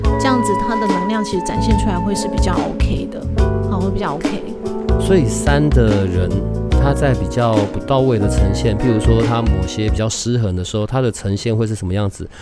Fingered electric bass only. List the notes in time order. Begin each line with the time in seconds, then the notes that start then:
0.06 A1
1.32 muted fingered electric bass stroke
1.56 A1
2.16 muted fingered electric bass stroke
2.39 G#1
2.57 muted fingered electric bass stroke
2.81 A1
3.24 E1
3.40 G1
4.67 muted fingered electric bass stroke
4.90 A1
5.48 muted fingered electric bass stroke
5.73 B1
6.16 F#1
6.32 A1
6.73 B1
7.99 muted fingered electric bass stroke
8.25 B1
8.82 muted fingered electric bass stroke
9.06 A#1
9.48 C#2
9.89 F#1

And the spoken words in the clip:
这样子，它的能量其实展现出来会是比较 OK 的，好，会比较 OK。所以三的人，他在比较不到位的呈现，譬如说他某些比较失衡的时候，他的呈现会是什么样子？